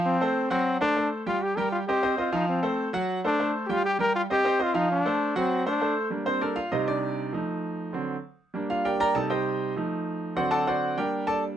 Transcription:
0.00 0.15 F3 loud
0.00 0.15 F4 medium
0.00 0.15 F5 loud
0.06 0.48 C4 loud
0.21 0.46 A3 medium
0.21 0.46 A4 medium
0.21 0.46 C5 medium
0.50 0.75 F#3 medium
0.50 0.79 C4 medium
0.50 0.75 F#4 medium
0.50 0.76 F#5 medium
0.81 0.93 A3 medium
0.81 1.09 D4 loud
0.81 0.93 A4 medium
0.81 0.93 C5 medium
0.96 1.21 A3 medium
0.96 1.22 A4 medium
0.96 1.22 C5 medium
1.26 1.51 G3 medium
1.26 1.44 F4 loud
1.26 1.52 G4 medium
1.26 1.52 G5 medium
1.43 1.58 G4 medium
1.57 1.82 G3 medium
1.57 1.82 G4 medium
1.57 1.72 A#4 medium
1.57 1.83 G5 medium
1.72 1.79 F4 medium
1.87 2.00 C4 medium
1.87 2.16 G4 loud
1.87 2.01 C5 medium
1.87 2.01 D#5 medium
2.03 2.15 C4 medium
2.03 2.15 C5 medium
2.03 2.15 D#5 medium
2.17 2.30 C4 medium
2.17 2.32 F4 medium
2.17 2.30 C5 medium
2.17 2.30 D#5 medium
2.32 2.58 F3 loud
2.32 2.48 D#4 medium
2.32 2.57 F4 medium
2.32 2.58 F5 loud
2.49 2.91 C4 medium
2.63 2.88 A3 medium
2.63 2.88 A4 medium
2.63 2.88 C5 medium
2.93 3.18 F#3 loud
2.93 3.18 F#4 medium
2.93 3.19 F#5 loud
3.24 3.37 A3 medium
3.24 3.53 D4 loud
3.24 3.37 A4 medium
3.24 3.37 C5 medium
3.39 3.64 A3 medium
3.39 3.64 A4 medium
3.39 3.64 C5 medium
3.67 3.94 G3 medium
3.67 3.72 G4 medium
3.67 3.94 G4 medium
3.67 3.94 G5 medium
3.71 3.85 F4 loud
3.86 3.99 G4 loud
3.99 4.24 G3 medium
3.99 4.24 G4 medium
3.99 4.14 A#4 loud
3.99 4.25 G5 medium
4.16 4.22 F4 loud
4.30 4.43 C4 medium
4.30 4.64 G4 loud
4.30 4.43 C5 medium
4.30 4.43 D#5 medium
4.44 4.57 C4 medium
4.44 4.57 C5 medium
4.44 4.58 D#5 medium
4.59 4.72 C4 medium
4.59 4.78 F4 loud
4.59 4.72 C5 medium
4.59 4.72 D#5 medium
4.74 5.00 F3 loud
4.74 4.91 D#4 medium
4.74 5.00 F4 medium
4.74 5.00 F5 loud
4.92 5.34 D4 loud
5.05 5.30 A3 medium
5.05 5.31 A4 medium
5.05 5.31 C5 medium
5.35 5.61 F#3 medium
5.35 5.65 C4 medium
5.35 5.61 F#4 loud
5.35 5.61 F#5 loud
5.66 5.78 A3 medium
5.66 5.95 D4 medium
5.66 5.79 A4 medium
5.66 5.79 C5 medium
5.80 6.06 A3 medium
5.80 6.06 A4 medium
5.80 6.06 C5 medium
6.10 6.54 G3 medium
6.10 6.55 A#3 medium
6.10 6.40 D4 medium
6.26 6.42 C4 medium
6.26 6.41 C5 medium
6.41 6.57 D4 medium
6.41 6.57 A4 medium
6.41 6.57 A#4 medium
6.41 6.56 D5 medium
6.56 6.71 F4 medium
6.56 6.71 F5 loud
6.72 7.30 C3 medium
6.72 7.30 G3 medium
6.72 7.30 D#4 medium
6.72 6.87 G4 medium
6.72 6.87 C5 medium
6.72 6.87 D#5 medium
6.88 7.30 D4 medium
6.88 7.30 D5 medium
7.33 7.90 F3 medium
7.33 7.91 A3 medium
7.33 7.91 D#4 medium
7.93 8.13 D3 medium
7.93 8.14 F#3 medium
7.93 8.14 C4 medium
8.54 9.12 G3 medium
8.54 9.12 A#3 medium
8.54 9.13 D4 medium
8.70 8.85 F4 medium
8.70 8.84 F5 loud
8.85 9.00 G4 medium
8.85 8.99 A#4 medium
8.85 8.99 D5 medium
8.85 8.99 G5 medium
9.00 9.15 A#4 medium
9.00 9.15 D5 medium
9.00 9.15 G5 medium
9.00 9.15 A#5 loud
9.15 9.72 C3 medium
9.15 9.73 G3 medium
9.15 9.73 D#4 medium
9.15 9.30 A4 medium
9.15 9.30 A5 medium
9.30 9.73 G4 medium
9.30 9.73 C5 medium
9.30 9.72 D#5 medium
9.30 9.72 G5 medium
9.76 10.34 F3 medium
9.76 10.34 A3 medium
9.76 10.34 D#4 medium
10.36 10.94 D3 medium
10.36 10.94 F#3 medium
10.36 10.94 C4 medium
10.36 10.51 F#4 medium
10.36 10.51 C5 medium
10.36 10.50 D5 medium
10.36 10.50 F#5 medium
10.51 10.66 A4 medium
10.51 10.66 D5 medium
10.51 10.66 F#5 medium
10.51 10.66 A5 loud
10.67 10.95 F#4 medium
10.67 10.95 C5 medium
10.67 10.95 D5 medium
10.67 10.95 F#5 medium
10.97 11.55 G3 medium
10.97 11.55 A#3 medium
10.97 11.55 D4 medium
10.97 11.26 G4 medium
10.97 11.26 A#4 medium
10.97 11.26 D5 medium
10.97 11.25 G5 medium
11.27 11.42 A4 medium
11.27 11.42 D5 medium
11.27 11.42 A5 loud

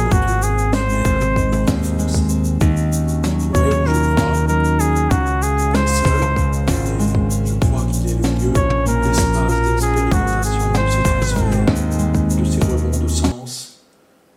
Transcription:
0.00 0.11 A#2 medium
0.00 0.18 F3 medium
0.00 0.18 C#4 medium
0.00 0.18 F4 medium
0.00 0.14 G#4 loud
0.11 1.01 G#1 medium
0.11 1.35 G#2 medium
0.11 5.08 D#3 medium
0.11 2.59 G#3 medium
0.11 2.59 C4 medium
0.11 0.45 F#4 medium
0.11 kick loud
0.11 shaker medium
0.28 shaker soft
0.42 0.75 G#4 medium
0.42 shaker medium
0.58 shaker medium
0.73 1.97 G#3 medium
0.73 1.68 C5 medium
0.73 snare medium
0.73 shaker medium
0.89 shaker soft
1.05 1.63 G#1 medium
1.05 2.28 C4 medium
1.05 kick loud
1.05 shaker medium
1.21 mid tom medium
1.21 shaker soft
1.36 2.68 G#2 medium
1.36 kick medium
1.36 shaker medium
1.52 mid tom medium
1.52 shaker soft
1.67 2.57 D#2 loud
1.67 3.59 D#4 medium
1.67 kick loud
1.67 snare medium
1.67 shaker medium
1.84 shaker medium
1.99 2.68 G#3 medium
1.99 shaker medium
2.14 kick medium
2.14 shaker soft
2.29 2.67 C4 medium
2.29 shaker medium
2.44 shaker soft
2.61 3.51 D#2 loud
2.61 3.86 D#3 medium
2.61 5.09 C#4 medium
2.61 5.09 F#4 medium
2.61 kick loud
2.61 shaker medium
2.77 shaker soft
2.93 shaker medium
3.08 shaker soft
3.24 4.48 F#3 medium
3.24 snare medium
3.24 shaker medium
3.39 shaker soft
3.54 5.07 D#2 medium
3.54 4.79 C#4 medium
3.54 3.88 C#5 loud
3.54 kick loud
3.54 shaker medium
3.71 mid tom medium
3.71 shaker soft
3.87 5.11 D#3 medium
3.87 4.47 A#4 loud
3.94 shaker medium
4.03 shaker soft
4.17 5.18 D#4 medium
4.17 kick loud
4.17 snare medium
4.17 shaker medium
4.34 shaker medium
4.48 5.18 F#3 medium
4.48 4.81 A#4 loud
4.48 shaker medium
4.65 shaker soft
4.80 6.05 C#4 medium
4.80 5.12 G#4 loud
4.80 shaker medium
4.96 shaker medium
5.09 6.01 C#2 medium
5.09 7.58 C#3 medium
5.09 6.36 C#3 medium
5.09 7.59 G#3 medium
5.09 5.44 F#4 medium
5.09 7.58 F5 medium
5.09 kick loud
5.09 shaker medium
5.26 shaker soft
5.42 5.77 G#4 medium
5.42 shaker medium
5.59 shaker medium
5.74 6.98 G#3 medium
5.74 6.68 C5 loud
5.74 snare medium
5.74 shaker medium
5.90 shaker soft
5.94 shaker soft
5.98 shaker soft
6.02 6.69 C#2 medium
6.02 7.29 C#4 medium
6.02 kick loud
6.02 shaker soft
6.06 shaker medium
6.10 shaker soft
6.14 shaker soft
6.18 shaker soft
6.22 mid tom medium
6.22 shaker medium
6.36 7.61 C#3 medium
6.36 kick medium
6.36 shaker medium
6.53 shaker soft
6.67 7.57 G#1 medium
6.67 9.17 F4 medium
6.67 kick loud
6.67 snare medium
6.67 mid tom medium
6.67 shaker medium
6.70 shaker medium
6.73 shaker medium
6.75 shaker soft
6.77 shaker soft
6.79 shaker soft
6.82 shaker soft
6.85 shaker medium
6.99 7.68 G#3 medium
6.99 shaker medium
7.07 shaker soft
7.15 kick medium
7.30 8.55 C#4 medium
7.30 shaker medium
7.46 shaker medium
7.60 8.51 A#1 medium
7.60 8.85 A#2 medium
7.60 10.09 F3 medium
7.60 10.08 A#3 medium
7.60 10.08 C#4 loud
7.60 kick loud
7.60 shaker medium
7.78 shaker soft
7.93 shaker medium
8.07 shaker medium
8.23 9.48 F3 medium
8.23 snare medium
8.23 shaker medium
8.39 shaker soft
8.55 10.07 A#1 medium
8.55 9.79 C#4 medium
8.55 8.85 C#5 loud
8.55 kick loud
8.55 shaker medium
8.70 mid tom medium
8.86 10.11 A#2 medium
8.86 9.46 A#4 loud
8.86 shaker soft
8.86 shaker medium
9.03 shaker soft
9.18 10.18 F4 medium
9.18 kick loud
9.18 snare medium
9.18 shaker medium
9.33 shaker soft
9.49 10.18 F3 medium
9.49 9.79 A#4 medium
9.49 shaker soft
9.66 shaker soft
9.80 10.18 C#4 medium
9.80 10.14 G#4 medium
9.80 shaker medium
9.97 shaker soft
10.11 11.01 G#1 loud
10.11 11.35 G#2 medium
10.11 12.59 D#3 medium
10.11 12.59 G#3 medium
10.11 12.59 C4 loud
10.11 10.43 F#4 medium
10.11 kick loud
10.11 shaker medium
10.27 shaker soft
10.43 10.73 G#4 medium
10.43 shaker medium
10.59 shaker soft
10.74 11.98 G#3 medium
10.74 11.65 C5 medium
10.74 snare medium
10.74 shaker medium
10.90 shaker soft
11.05 11.63 G#1 medium
11.05 12.29 C4 medium
11.05 kick loud
11.05 shaker medium
11.21 mid tom medium
11.21 shaker soft
11.36 12.68 G#2 medium
11.36 kick medium
11.36 shaker soft
11.52 mid tom medium
11.52 shaker soft
11.67 12.57 D#2 loud
11.67 13.32 D#4 medium
11.67 kick loud
11.67 snare medium
11.76 shaker medium
11.91 shaker medium
11.99 12.68 G#3 medium
11.99 shaker medium
12.15 kick medium
12.15 shaker soft
12.30 12.68 C4 medium
12.30 shaker medium
12.45 shaker soft
12.53 shaker soft
12.61 13.32 D#2 medium
12.61 13.32 D#3 medium
12.61 13.32 C#4 medium
12.61 13.32 F#4 loud
12.61 kick loud
12.61 shaker soft
12.61 shaker medium
12.69 shaker soft
12.77 shaker soft
12.93 shaker medium
13.08 shaker soft
13.23 13.32 F#3 medium
13.23 snare medium
13.23 shaker medium

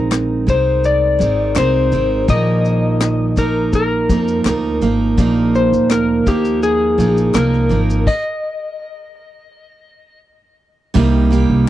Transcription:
0.00 0.48 A#1 medium
0.00 0.45 G#3 medium
0.00 0.47 C4 medium
0.00 0.48 D#4 medium
0.00 0.49 A#4 medium
0.12 cross-stick loud
0.12 clap medium
0.12 shaker medium
0.47 1.16 C2 medium
0.47 1.17 G#3 soft
0.47 1.19 C4 soft
0.47 1.20 D#4 medium
0.47 1.21 A#4 medium
0.47 0.86 C5 medium
0.47 kick medium
0.47 shaker medium
0.84 1.59 D5 medium
0.84 shaker medium
1.19 1.53 G#1 medium
1.19 1.54 G#3 medium
1.19 1.55 C4 medium
1.19 1.56 D#4 medium
1.19 1.57 A#4 medium
1.19 shaker soft
1.55 1.90 C2 medium
1.55 1.91 G#3 medium
1.55 1.91 C4 medium
1.55 1.93 D#4 medium
1.55 1.93 A#4 medium
1.55 2.25 C5 medium
1.55 cross-stick loud
1.55 clap medium
1.55 shaker medium
1.92 2.26 G#1 medium
1.92 2.28 G#3 medium
1.92 2.29 C4 medium
1.92 2.29 D#4 medium
1.92 2.29 A#4 medium
1.92 shaker soft
2.28 4.05 A#1 medium
2.28 3.37 A#2 medium
2.28 3.39 D#3 medium
2.28 3.35 F3 medium
2.28 3.37 A#3 medium
2.28 3.38 D#4 medium
2.28 3.39 A#4 medium
2.28 3.41 D#5 medium
2.28 kick loud
2.28 shaker medium
2.65 shaker soft
3.01 cross-stick loud
3.01 clap medium
3.01 shaker medium
3.36 4.08 F3 soft
3.36 4.10 A#3 medium
3.36 4.11 D#4 medium
3.36 3.74 A#4 medium
3.36 4.12 A#4 medium
3.36 kick medium
3.36 shaker soft
3.73 4.79 A#4 medium
3.73 kick medium
3.73 shaker medium
4.09 4.43 F2 medium
4.09 4.44 F3 medium
4.09 4.45 A#3 medium
4.09 4.46 D#4 medium
4.09 4.47 A#4 medium
4.09 kick medium
4.09 shaker soft
4.28 shaker soft
4.45 4.79 D2 medium
4.45 4.80 F3 medium
4.45 4.81 A#3 medium
4.45 4.82 D#4 medium
4.45 4.83 A#4 medium
4.45 cross-stick loud
4.45 clap medium
4.45 shaker medium
4.82 5.15 G#1 medium
4.82 5.17 F3 medium
4.82 5.17 A#3 medium
4.82 5.18 D#4 medium
4.82 5.18 A#4 medium
4.82 shaker medium
5.17 5.68 A#1 loud
5.17 6.26 A#2 medium
5.17 6.25 F3 medium
5.17 6.27 A#3 medium
5.17 6.28 D#4 medium
5.17 6.28 A#4 medium
5.17 kick loud
5.17 shaker medium
5.55 5.91 C5 medium
5.55 shaker soft
5.73 6.22 D2 medium
5.73 shaker soft
5.91 6.28 A#4 medium
5.91 cross-stick loud
5.91 clap medium
5.91 shaker medium
6.26 6.95 D#2 medium
6.26 6.97 F3 medium
6.26 6.98 A#3 medium
6.26 7.00 D#4 medium
6.26 6.61 G4 medium
6.26 7.00 A#4 medium
6.26 kick medium
6.26 shaker medium
6.45 shaker soft
6.63 7.37 G#4 medium
6.63 shaker medium
6.98 7.32 A#1 medium
6.98 7.32 F3 soft
6.98 7.33 A#3 medium
6.98 7.34 D#4 medium
6.98 7.35 A#4 medium
6.98 shaker soft
7.17 shaker medium
7.33 7.68 C2 medium
7.33 7.68 F3 medium
7.33 7.69 A#3 medium
7.33 7.70 D#4 medium
7.33 8.09 A#4 medium
7.33 7.71 A#4 medium
7.33 cross-stick loud
7.33 clap medium
7.33 shaker medium
7.53 cross-stick soft
7.69 8.04 G#1 medium
7.69 8.06 F3 medium
7.69 8.07 A#3 medium
7.69 8.07 D#4 medium
7.69 8.07 A#4 medium
7.69 shaker soft
7.90 shaker medium
8.07 10.20 D#5 loud
8.07 kick medium
8.07 crash medium
10.94 11.46 C2 loud
10.94 11.31 C3 medium
10.94 11.29 G3 medium
10.94 11.31 A#3 loud
10.94 11.32 D#4 medium
10.94 11.32 G4 loud
10.94 kick loud
10.94 crash medium
11.30 11.69 G3 medium
11.30 11.69 A#3 medium
11.30 11.69 D#4 medium
11.30 11.69 G4 medium
11.30 shaker soft
11.50 11.69 C2 medium

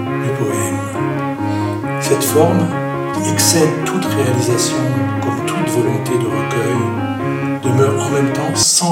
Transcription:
0.06 0.47 C#3 medium
0.06 0.97 C#4 medium
0.06 0.19 F4 medium
0.28 0.41 G#4 medium
0.50 0.71 G#2 medium
0.50 0.63 F4 medium
0.72 0.85 C#4 medium
0.95 1.36 C#3 medium
0.95 1.19 D#4 medium
0.95 1.08 F4 medium
1.17 1.30 C#4 medium
1.17 1.38 C#4 medium
1.38 1.80 G#2 medium
1.38 1.52 C#4 medium
1.38 1.80 D#4 medium
1.61 1.74 F4 medium
1.84 2.24 C#3 medium
1.84 1.97 C#4 medium
1.84 2.29 C#4 medium
2.05 2.18 D#4 medium
2.27 2.68 G#2 medium
2.27 2.74 C4 medium
2.27 2.40 F4 medium
2.50 2.63 D#4 medium
2.71 3.12 C#3 medium
2.71 2.85 C#4 medium
2.71 3.17 C#4 medium
2.94 3.07 F4 medium
3.15 3.57 G#2 medium
3.15 3.62 D#4 medium
3.15 3.29 D#4 medium
3.38 3.51 C#4 medium
3.60 3.80 D#3 medium
3.60 3.83 C#4 medium
3.60 3.73 F4 medium
3.82 4.06 C4 medium
3.82 3.96 F#4 medium
4.04 4.46 G#2 medium
4.04 4.23 C#4 medium
4.04 4.18 D#4 medium
4.21 4.28 F4 medium
4.27 4.40 C#4 medium
4.27 4.50 D#4 medium
4.49 4.90 D#3 medium
4.49 5.40 C#4 medium
4.49 4.63 F4 medium
4.72 4.85 D#4 medium
4.94 5.35 G#2 medium
4.94 5.08 C#4 medium
5.17 5.30 C#4 medium
5.39 5.81 D#3 medium
5.39 5.62 F4 medium
5.39 5.52 F4 medium
5.60 6.06 D#4 medium
5.60 5.75 D#4 medium
5.84 6.25 C3 medium
5.84 5.98 G#4 medium
6.07 6.20 F4 medium
6.28 6.71 C#3 medium
6.28 6.76 C#4 medium
6.28 6.43 F4 medium
6.52 6.65 G#4 medium
6.74 6.95 G#2 medium
6.74 6.98 A#3 medium
6.74 6.88 F4 medium
6.97 7.21 C4 medium
6.97 7.10 C#4 medium
7.19 7.61 C#3 medium
7.19 7.63 C#4 medium
7.19 7.33 F4 medium
7.42 7.55 C#4 medium
7.64 8.05 G#2 medium
7.64 7.77 C#4 medium
7.64 7.85 D#4 medium
7.86 8.10 F4 medium
7.86 8.00 F4 medium
8.08 8.50 C#3 medium
8.08 8.55 C#4 medium
8.08 8.23 C#4 medium
8.31 8.44 D#4 medium
8.53 8.63 G#2 medium
8.53 8.63 D#4 medium
8.53 8.63 F4 medium

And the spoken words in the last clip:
du poème. Cette forme, qui excède toute réalisation comme toute volonté de recueil, demeure en même temps sans